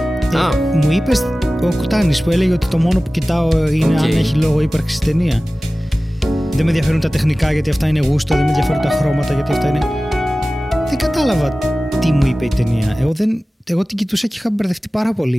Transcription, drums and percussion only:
0.22 kick medium
0.22 closed hi-hat medium
0.52 kick medium
0.52 closed hi-hat medium
0.82 closed hi-hat medium
1.11 kick medium
1.11 closed hi-hat medium
1.42 kick medium
1.42 closed hi-hat medium
1.72 closed hi-hat medium
2.02 closed hi-hat medium
2.32 closed hi-hat medium
2.62 kick medium
2.62 closed hi-hat medium
2.91 kick medium
2.91 closed hi-hat medium
3.22 closed hi-hat medium
3.51 kick medium
3.51 closed hi-hat medium
3.67 closed hi-hat soft
3.81 closed hi-hat medium
4.12 closed hi-hat medium
4.42 closed hi-hat medium
4.72 closed hi-hat medium
5.02 kick medium
5.02 closed hi-hat medium
5.31 kick medium
5.31 closed hi-hat medium
5.47 closed hi-hat soft
5.62 closed hi-hat medium
5.92 kick medium
5.92 closed hi-hat medium
6.22 kick medium
6.22 closed hi-hat medium
6.52 closed hi-hat medium
6.83 closed hi-hat medium
7.13 closed hi-hat medium
7.42 kick medium
7.42 closed hi-hat medium
7.72 kick medium
7.72 closed hi-hat medium
8.03 closed hi-hat medium
8.32 kick medium
8.32 closed hi-hat medium
8.48 closed hi-hat soft
8.62 kick medium
8.62 closed hi-hat medium
8.93 closed hi-hat medium
9.23 closed hi-hat medium
9.53 closed hi-hat medium
9.82 kick medium
9.82 closed hi-hat medium
10.12 kick medium
10.12 closed hi-hat medium
10.27 closed hi-hat soft
10.42 closed hi-hat medium
10.71 kick medium
10.71 closed hi-hat medium
10.87 closed hi-hat soft
11.02 kick medium
11.02 closed hi-hat medium
11.32 closed hi-hat medium
11.62 closed hi-hat medium
11.92 closed hi-hat medium
12.22 kick medium
12.22 closed hi-hat medium
12.51 kick medium
12.51 closed hi-hat medium
12.67 closed hi-hat soft
12.82 closed hi-hat medium

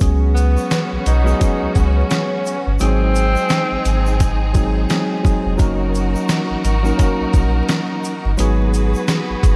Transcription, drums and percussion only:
0.00 kick loud
0.00 closed hi-hat loud
0.00 shaker medium
0.37 shaker medium
0.57 shaker medium
0.71 snare loud
0.71 closed hi-hat medium
0.71 shaker medium
1.06 closed hi-hat medium
1.06 shaker medium
1.27 shaker soft
1.41 kick medium
1.41 closed hi-hat medium
1.41 shaker medium
1.75 kick loud
1.75 shaker medium
2.11 snare loud
2.11 closed hi-hat medium
2.11 shaker medium
2.46 shaker soft
2.46 shaker medium
2.79 closed hi-hat loud
2.79 shaker medium
3.15 shaker medium
3.36 shaker medium
3.49 snare loud
3.49 closed hi-hat medium
3.49 shaker medium
3.85 closed hi-hat medium
3.85 shaker medium
4.06 shaker medium
4.20 kick loud
4.20 closed hi-hat medium
4.20 shaker medium
4.55 kick loud
4.55 shaker medium
4.90 snare loud
4.90 closed hi-hat medium
4.90 shaker medium
5.25 kick loud
5.25 shaker soft
5.25 shaker medium
5.59 kick loud
5.59 closed hi-hat loud
5.59 shaker medium
5.95 shaker medium
6.15 shaker medium
6.29 snare loud
6.29 closed hi-hat medium
6.29 shaker medium
6.65 closed hi-hat medium
6.65 shaker medium
6.65 shaker soft
6.85 shaker soft
6.99 kick medium
6.99 closed hi-hat medium
6.99 shaker medium
7.33 kick loud
7.33 shaker medium
7.69 snare loud
7.69 closed hi-hat medium
7.69 shaker medium
8.04 shaker soft
8.04 shaker medium
8.38 closed hi-hat loud
8.38 shaker medium
8.74 shaker medium
8.95 shaker medium
9.08 snare loud
9.08 closed hi-hat medium
9.08 shaker medium
9.43 kick medium
9.43 closed hi-hat medium
9.43 shaker medium
9.43 shaker soft

